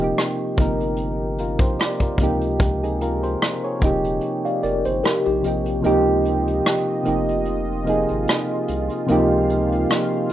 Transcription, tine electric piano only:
4.45 D5 F5
4.63 A#4 D5
4.86 C5
5.04 G4 A#4
5.26 D#4 G4

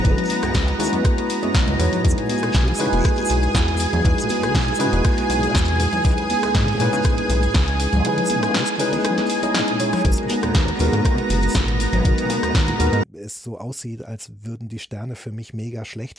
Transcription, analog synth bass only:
0.05 F#1
0.43 C#2
0.55 C#2
0.79 D#2
0.92 F#2
1.67 C#2
1.79 E2
2.04 E2
2.43 B1
2.54 B1
2.80 C#3
2.93 E1
3.30 B1
3.55 E2
3.93 E2
4.05 E2
4.43 B1
4.54 B1
4.80 C#3
4.92 E1
5.17 B1
5.29 B1
5.55 E2
5.92 E2
6.04 C#2
6.43 G#2
6.55 G#2
6.80 A#2
6.93 C#3
7.29 B1
7.55 C#2
7.93 C#2
10.05 G#1
10.43 D#2
10.55 D#2
10.80 D#2
10.93 G#2
11.30 F#1
11.55 G#1
11.93 G#1
12.05 G#1
12.43 D#2
12.55 D#2
12.80 D#2
12.93 G#2

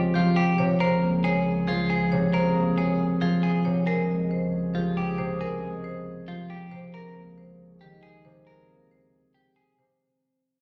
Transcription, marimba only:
0.14 G4
0.58 C#5
0.80 C5
1.25 C#5
1.68 G#4
2.12 C#5
2.33 C5
2.78 C#5
3.21 G#4
3.65 C#5
3.86 A#4
4.31 C5
4.75 G4
5.18 C5
5.41 A#4
5.84 C5
6.28 G4
6.71 C5
6.94 A#4
7.38 C5
7.81 G4
8.25 C5
8.47 A#4
8.91 C5
9.35 G4
9.79 C5

